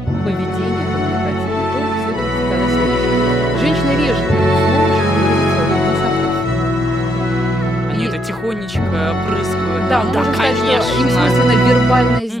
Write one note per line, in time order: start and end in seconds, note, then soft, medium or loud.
0.00 0.10 B2 medium
0.00 0.41 F#3 soft
0.00 0.10 B3 medium
0.00 0.59 E4 soft
0.00 0.94 F#4 soft
0.00 0.11 B4 soft
0.00 1.11 E5 medium
0.00 0.11 B5 medium
0.06 2.13 F#1 medium
0.06 1.09 F#2 medium
0.06 2.20 F#2 medium
0.06 1.44 F#3 medium
0.06 0.74 F#3 medium
0.06 0.73 A3 medium
0.06 2.13 A3 medium
0.06 0.41 A3 medium
0.06 4.26 E4 medium
0.06 1.49 F#4 medium
0.06 1.44 F#4 medium
0.06 2.13 A4 medium
0.06 1.43 F#5 loud
0.06 4.27 E6 medium
0.24 2.20 C#3 medium
0.43 1.98 F#3 medium
0.43 0.79 A3 medium
0.60 1.80 E4 medium
0.76 2.16 C#4 medium
0.76 1.62 A4 medium
0.81 1.14 E3 medium
0.81 1.48 A3 medium
0.95 2.84 F#4 medium
1.13 1.49 F#3 medium
1.13 1.45 E5 medium
1.30 2.19 A5 medium
1.46 2.17 A3 loud
1.46 2.17 A3 medium
1.46 1.82 E4 medium
1.46 2.17 A4 medium
1.46 3.18 E5 medium
1.46 2.17 A5 loud
1.50 2.17 F#3 medium
1.64 2.19 A4 medium
1.81 2.67 E4 medium
1.81 2.17 F#4 medium
1.99 2.51 F#3 medium
2.14 4.25 B1 medium
2.14 4.33 B2 medium
2.14 2.51 E3 medium
2.14 6.43 F#3 medium
2.14 4.30 G#3 medium
2.14 3.55 B3 medium
2.14 3.56 B3 loud
2.14 6.43 F#4 medium
2.14 2.86 G#4 medium
2.14 3.57 B4 loud
2.14 3.53 B5 loud
2.35 4.33 B3 medium
2.52 2.86 E3 medium
2.52 4.09 F#3 medium
2.68 3.01 E4 medium
2.85 3.21 F#3 medium
2.85 3.72 F#4 medium
2.85 3.53 F#4 loud
3.03 3.90 E4 medium
3.20 3.57 D3 medium
3.20 3.54 E5 medium
3.37 5.51 F#5 medium
3.54 4.28 E3 loud
3.54 4.30 E3 medium
3.54 3.91 C#4 medium
3.54 4.29 E4 loud
3.54 4.27 F#4 medium
3.54 5.34 E5 medium
3.54 4.30 E5 loud
3.73 4.97 F#4 medium
3.92 4.29 B3 loud
3.92 4.81 E4 medium
4.10 4.65 F#3 medium
4.28 6.43 F#1 loud
4.28 6.49 F#2 medium
4.28 5.31 F#2 loud
4.28 4.99 F#3 medium
4.28 5.00 A3 loud
4.28 5.73 A3 loud
4.28 8.36 E4 loud
4.28 5.01 A4 loud
4.28 5.00 A5 loud
4.28 8.37 E6 loud
4.32 4.66 F#4 medium
4.48 6.50 C#3 medium
4.65 6.26 F#3 medium
4.65 5.72 A4 medium
4.82 5.15 E4 medium
4.98 5.34 E3 loud
4.98 5.70 F#3 medium
4.98 5.71 G#3 loud
4.98 5.88 F#4 medium
4.98 5.72 G#4 loud
4.98 5.72 G#5 loud
5.16 6.07 E4 medium
5.35 5.69 E3 medium
5.35 5.70 E5 medium
5.52 7.81 F#5 medium
5.70 6.08 E3 medium
5.70 6.46 F#3 loud
5.70 6.48 C#4 medium
5.70 6.30 F#4 loud
5.70 6.46 A4 medium
5.70 7.61 E5 medium
5.70 6.47 F#5 loud
5.90 7.24 F#4 medium
6.07 6.46 D3 medium
6.07 7.04 E4 medium
6.27 6.85 F#3 medium
6.46 8.54 B1 medium
6.46 8.77 B2 medium
6.46 8.49 E3 medium
6.46 8.37 E3 medium
6.46 8.49 F#3 medium
6.46 8.37 F#3 medium
6.46 8.54 B3 medium
6.46 8.34 E4 medium
6.46 7.06 F#4 medium
6.46 8.54 F#4 medium
6.46 8.33 E5 medium
6.86 8.56 F#3 medium
7.05 7.43 E4 medium
7.23 8.17 F#4 medium
7.23 7.64 B4 medium
7.44 8.36 E4 medium
7.62 8.01 A4 medium
7.62 7.99 E5 medium
7.82 9.96 F#5 medium
7.99 8.40 G#4 medium
7.99 9.79 E5 medium
8.18 9.44 F#4 medium
8.38 9.27 E4 medium
8.38 8.75 F#4 medium
8.57 10.99 F#3 medium
8.73 10.80 F#1 medium
8.73 10.87 F#2 medium
8.73 9.77 F#2 loud
8.73 10.11 F#3 medium
8.73 8.91 F#3 medium
8.73 10.81 A3 medium
8.73 8.92 C#4 medium
8.73 12.21 E4 medium
8.73 10.16 F#4 loud
8.73 8.92 F#4 medium
8.73 10.12 A4 medium
8.73 10.12 F#5 loud
8.73 10.11 E6 medium
8.92 10.87 C#3 medium
8.92 9.11 E3 medium
8.92 9.10 A3 medium
8.92 9.11 E4 medium
9.10 9.28 F#3 medium
9.10 10.64 A3 medium
9.10 9.29 C#4 medium
9.10 9.29 F#4 medium
9.28 9.46 E3 medium
9.28 9.46 A3 medium
9.28 10.47 E4 medium
9.28 9.47 E4 medium
9.45 9.62 F#3 medium
9.45 10.31 F#4 medium
9.45 9.63 F#4 medium
9.49 9.64 C#4 medium
9.63 9.81 E3 medium
9.63 9.81 A3 medium
9.63 9.81 E4 medium
9.63 10.87 A4 medium
9.80 9.98 F#3 medium
9.80 10.00 C#4 medium
9.80 9.99 F#4 medium
9.80 10.14 E5 medium
9.97 10.16 E3 medium
9.97 10.16 A3 medium
9.97 10.16 E4 medium
9.97 12.04 F#5 medium
10.14 10.32 F#3 medium
10.14 10.84 A3 loud
10.14 10.32 C#4 medium
10.14 10.32 F#4 medium
10.14 10.84 A4 loud
10.14 10.84 A4 medium
10.14 11.85 E5 medium
10.14 10.85 A5 loud
10.14 10.82 E6 medium
10.32 10.50 E3 medium
10.32 10.51 A3 medium
10.32 10.50 E4 medium
10.32 11.50 F#4 medium
10.48 10.68 F#3 medium
10.48 10.68 C#4 medium
10.48 11.34 E4 medium
10.48 10.67 F#4 medium
10.66 10.85 E3 medium
10.66 10.86 A3 medium
10.66 10.84 A3 medium
10.66 10.81 E4 medium
10.82 12.21 B1 loud
10.82 12.21 B2 medium
10.82 11.01 F#3 medium
10.82 12.19 B3 loud
10.82 12.21 B3 medium
10.82 10.99 E4 medium
10.82 11.00 F#4 medium
10.82 12.21 B4 loud
10.82 12.20 B4 medium
10.82 12.21 B5 loud
10.82 12.19 E6 medium
11.00 11.20 E3 medium
11.00 12.21 F#3 medium
11.00 11.18 B3 medium
11.00 11.18 E4 medium
11.18 11.37 F#3 medium
11.18 12.21 B3 medium
11.18 11.34 E4 medium
11.18 11.36 F#4 medium
11.34 11.54 E3 medium
11.34 11.52 B3 medium
11.34 11.52 E4 medium
11.34 12.21 E4 medium
11.52 11.71 F#3 medium
11.52 11.69 E4 medium
11.52 12.21 F#4 medium
11.52 11.69 F#4 medium
11.70 11.89 E3 medium
11.70 11.87 B3 medium
11.70 11.87 E4 medium
11.70 12.21 B4 medium
11.86 12.05 E4 medium
11.86 12.05 F#4 medium
11.86 12.20 E5 medium
11.90 12.06 F#3 medium
12.05 12.21 E3 medium
12.05 12.21 B3 medium
12.05 12.20 E4 medium
12.05 12.21 F#5 medium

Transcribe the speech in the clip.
поведение коммуникативное, то следует сказать следующее. Женщины реже берут слово, чтобы выразить свое несогласие. да. Они И- это тихонечко прыскают. Да, Ну мы можем сказать, что им конечно. свойственна вербальная Мгм.